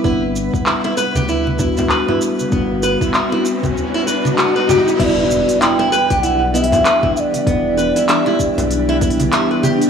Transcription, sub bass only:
X:1
M:4/4
L:1/16
Q:"Swing 16ths" 1/4=97
K:Em
V:1 name="Sub bass" clef=bass
G,,,3 z4 D,,4- D,, z4 | G,,,3 z4 D,, z8 | E,,,3 z4 B,,,4- B,,, z4 | E,,,3 z4 B,,,4- B,,, z4 |]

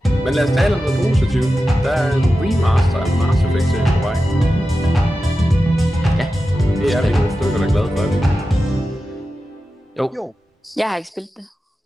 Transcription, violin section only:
X:1
M:4/4
L:1/16
Q:"Swing 16ths" 1/4=110
K:C
V:1 name="Violin section"
B4 d4 c2 B4 G2 | A4 c8- c2 z2 | B4 d4 B3 c3 B2- | B12 z2 c2 |
z16 |]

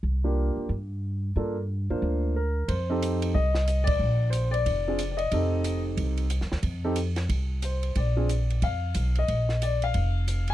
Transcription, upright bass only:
X:1
M:4/4
L:1/8
Q:"Swing" 1/4=182
K:Fmix
V:1 name="Upright bass" clef=bass
C,,3 z G,,4 | G,,3 z D,,4 | F,,4 C,,4 | B,,,4 F,,,4 |
F,,,4 C,,2- (3C,, F,, E,, | F,,4 C,,4 | B,,,4 F,,2 =B,,,2 | B,,,4 F,,,4 |]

